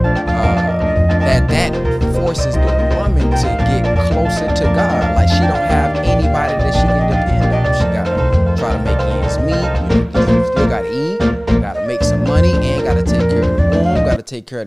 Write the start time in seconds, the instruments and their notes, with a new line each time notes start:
Already playing: upright bass A#1, nylon-string guitar F2, flute C5
0.04 nylon-string guitar F3 A3 D4, cavaquinho D5 F5 A5, closed hi-hat
0.15 flute G5, cross-stick, closed hi-hat
0.25 upright bass F2, cavaquinho D5 F5 A5, flute F5, kick, cross-stick, closed hi-hat
0.42 upright bass F2, nylon-string guitar A#2 F3 A3 D4, cavaquinho A#4 D5 F5 A5, kick, closed hi-hat
0.56 cavaquinho D5 F5 A5, cross-stick, closed hi-hat
0.67 cavaquinho A#4 D5 F5 A5, flute D#5, closed hi-hat
0.80 nylon-string guitar F3 A3 D4, cavaquinho A#4 D5 F5 A5, kick, cross-stick, closed hi-hat
0.96 nylon-string guitar F2, upright bass F2, kick, closed hi-hat
1.09 nylon-string guitar F3 A3 D4, cavaquinho D5 F5 A5, cross-stick
1.20 cavaquinho A#4 D5 F5 A5, flute D#5, closed hi-hat
1.31 upright bass C2, cavaquinho D5 F5 A5, kick, cross-stick, closed hi-hat
1.48 upright bass F1, nylon-string guitar F3 A#3 D#4 G4, cavaquinho F4 A#4 C5 D#5, kick, cross-stick, closed hi-hat
1.62 closed hi-hat
1.73 cavaquinho F4 A#4 C5 D#5, flute C5, cross-stick, closed hi-hat
1.83 upright bass C2, cavaquinho F4 A#4 C5 D#5, flute A#4, kick
2.00 upright bass F1, nylon-string guitar C3 A#3 D#4 G4, flute A#4, kick, cross-stick, closed hi-hat
2.14 cavaquinho A#4 C5 D#5, flute C5
2.26 cross-stick, closed hi-hat
2.36 upright bass C2, cavaquinho A#4 C5 D#5, flute D5, kick, cross-stick
2.53 upright bass C2, nylon-string guitar F3 A#3 D#4 G4, cavaquinho F4 A#4 C5 D#5, flute D#5, kick, closed hi-hat
2.67 cavaquinho A#4 C5 D#5, cross-stick, closed hi-hat
2.78 nylon-string guitar A#3 D#4 G4, cavaquinho F4 A#4 C5 D#5, closed hi-hat
2.90 cavaquinho F4 A#4 C5 D#5, kick, cross-stick
3.06 upright bass C2, nylon-string guitar C3, kick, closed hi-hat
3.19 nylon-string guitar A#3 D#4 G4, cavaquinho A#4 C5 D#5, cross-stick, closed hi-hat
3.31 cavaquinho F4 A#4 C5 D#5, flute G5, closed hi-hat
3.41 upright bass A1, cavaquinho A#4 C5 D#5, flute F5, kick, cross-stick, closed hi-hat
3.58 upright bass A#1, nylon-string guitar A#2 F3 A3 D4, cavaquinho A#4 D5 F5 A5, kick, cross-stick, closed hi-hat
3.84 cavaquinho A#4 D5 F5 A5, flute D5, cross-stick, closed hi-hat
3.94 upright bass F2, cavaquinho A#4 D5 F5 A5, flute D5, kick, closed hi-hat
4.11 upright bass A#1, nylon-string guitar F2 F3 A3 D4, flute F5, kick, cross-stick, closed hi-hat
4.25 cavaquinho D5 F5 A5, closed hi-hat
4.36 nylon-string guitar F3 A3 D4, flute D#5, cross-stick, closed hi-hat
4.46 upright bass F2, nylon-string guitar F3 A3 D4, cavaquinho D5 F5 A5, flute D5, kick, cross-stick, closed hi-hat
4.63 upright bass F2, nylon-string guitar A#2 F3 A3 D4, cavaquinho A#4 D5 F5 A5, kick, closed hi-hat
4.78 cavaquinho D5 F5 A5, cross-stick, closed hi-hat
4.89 nylon-string guitar F3 A3 D4, cavaquinho A#4 D5 F5 A5, flute D#5, closed hi-hat
5.01 cavaquinho A#4 D5 F5 A5, flute F5, kick, cross-stick, closed hi-hat
5.17 upright bass F2, nylon-string guitar F2, kick, closed hi-hat
5.30 nylon-string guitar F3 A3 D4, cavaquinho D5 F5 A5, cross-stick
5.41 cavaquinho A#4 D5 F5 A5, flute G5, closed hi-hat
5.52 upright bass D2, cavaquinho D5 F5 A5, flute F5, kick, cross-stick, closed hi-hat
5.68 upright bass D#2, nylon-string guitar D#3 A#3 D4 G4, cavaquinho D4 G4 D5 D#5, kick, cross-stick, closed hi-hat
5.84 closed hi-hat
5.93 cavaquinho D4 G4 D5 D#5, flute D5, cross-stick, closed hi-hat
6.04 upright bass A#1, cavaquinho D4 G4 D5 D#5, flute D5, kick
6.22 upright bass D#2, nylon-string guitar A#2 A#3 D4 G4, flute F5, kick, cross-stick, closed hi-hat
6.35 cavaquinho G4 D5 D#5
6.47 flute D#5, cross-stick, closed hi-hat
6.57 upright bass A#1, cavaquinho G4 D5 D#5, flute D5, kick, cross-stick
6.73 upright bass A#1, nylon-string guitar D#3 A#3 D4 G4, cavaquinho D4 G4 D5 D#5, kick, closed hi-hat
6.88 cavaquinho G4 D5 D#5, cross-stick, closed hi-hat
6.99 nylon-string guitar A#3 D4 G4, cavaquinho D4 G4 D5 D#5, flute D#5, closed hi-hat
7.11 cavaquinho D4 G4 D5 D#5, flute F5, kick, cross-stick
7.27 upright bass A#1, nylon-string guitar A#2, kick, closed hi-hat
7.40 nylon-string guitar A#3 D4 G4, cavaquinho G4 D5 D#5, cross-stick, closed hi-hat
7.52 cavaquinho D4 G4 D5 D#5, flute D#5, closed hi-hat
7.62 upright bass C2, cavaquinho G4 D5 D#5, flute D5, kick, cross-stick, closed hi-hat
7.79 upright bass F2, nylon-string guitar F2 D#3 A3 C4, cavaquinho D#4 A4 C5 F5, kick, cross-stick, closed hi-hat
8.05 cavaquinho D#4 A4 C5 F5, flute C5, cross-stick, closed hi-hat
8.15 upright bass C2, cavaquinho D#4 A4 C5 F5, kick, closed hi-hat
8.33 upright bass F2, nylon-string guitar C3 D#3 A3 C4, kick, cross-stick, closed hi-hat
8.46 cavaquinho A4 C5 F5, closed hi-hat
8.58 flute A#4, cross-stick, closed hi-hat
8.68 upright bass C2, nylon-string guitar D#3 A3 C4, cavaquinho A4 C5 F5, kick, cross-stick, closed hi-hat
8.85 upright bass C2, nylon-string guitar F2 D#3 A3 C4, cavaquinho D#4 A4 C5 F5, flute D5, kick, closed hi-hat
8.99 cavaquinho A4 C5 F5, flute C5, cross-stick, closed hi-hat
9.10 nylon-string guitar D#3 A3 C4, cavaquinho D#4 A4 C5 F5, closed hi-hat
9.22 cavaquinho D#4 A4 C5 F5, flute D5, kick, cross-stick, closed hi-hat
9.38 upright bass C2, nylon-string guitar C3, flute D#5, kick, closed hi-hat
9.51 nylon-string guitar D#3 A3 C4, cavaquinho A4 C5 F5, cross-stick
9.62 cavaquinho D#4 A4 C5 F5, flute D#5, closed hi-hat
9.73 upright bass F2, cavaquinho A4 C5 F5, kick, cross-stick, closed hi-hat
9.89 upright bass A#1, nylon-string guitar F3 A3 A#3, cavaquinho A#4 D5 F5, kick, snare
10.14 upright bass A#1, nylon-string guitar F3 A3 A#3, cavaquinho A#4 D5 F5, flute C5, kick, snare
10.25 upright bass A#1, nylon-string guitar F3 A3 A#3, cavaquinho A#4 D5 F5, flute C5, kick, snare
10.56 upright bass A#1, nylon-string guitar F3 A3 A#3, cavaquinho A#4 D5 F5, kick, snare
10.67 flute A#4
11.20 upright bass A#1, nylon-string guitar F3 A3 A#3, cavaquinho A#4 D5 F5, kick, snare
11.47 upright bass A#1, nylon-string guitar F3 A3 A#3, cavaquinho A#4 D5 F5, kick, snare
11.74 flute D#5
11.86 flute D5
12.00 upright bass A#1, nylon-string guitar A#2 F3 A3 D4, kick, cross-stick, closed hi-hat
12.26 flute C5, cross-stick, closed hi-hat
12.35 upright bass F2, kick
12.53 upright bass A#1, nylon-string guitar F2 F3 A3 D4, kick, cross-stick, closed hi-hat
12.67 closed hi-hat
12.78 flute A#4, cross-stick, closed hi-hat
12.88 upright bass F2, kick, cross-stick, closed hi-hat
13.05 upright bass F2, nylon-string guitar A#2 F3 A3 D4, flute D5, kick, closed hi-hat
13.19 flute A#4, cross-stick, closed hi-hat
13.30 nylon-string guitar F3 A3 D4, closed hi-hat
13.43 flute C5, kick, cross-stick, closed hi-hat
13.58 upright bass F2, nylon-string guitar F2, flute D5, kick, closed hi-hat
13.72 nylon-string guitar F3 A3 D4, cross-stick
13.83 flute F5, closed hi-hat
13.93 upright bass A#1, flute D#5, kick, cross-stick
14.11 upright bass A1, nylon-string guitar A2 F3 C4 D#4, kick, cross-stick, closed hi-hat